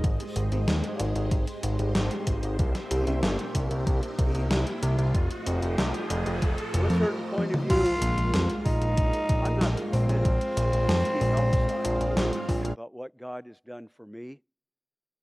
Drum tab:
CC |----------------|----------------|----------------|x---------------|
HH |xxxxxxxxxxxxxxxx|xxxxxxxxxxxxxxxx|xxxxxxxxxxxx----|xxxxxxoxxxxxxxox|
SD |----o-------o---|-o--o-------o---|----o-----------|----o-------o---|
T1 |----------------|----------------|--------------o-|----------------|
T2 |----------------|----------------|---------------o|----------------|
BD |o-------o-----o-|o-----o-o-o-----|o-------o-------|o-----o-o-o-----|

CC |----------------|
HH |xxxxxxoxxxxxxxox|
SD |----o-------o---|
T1 |----------------|
T2 |----------------|
BD |o-------o-----o-|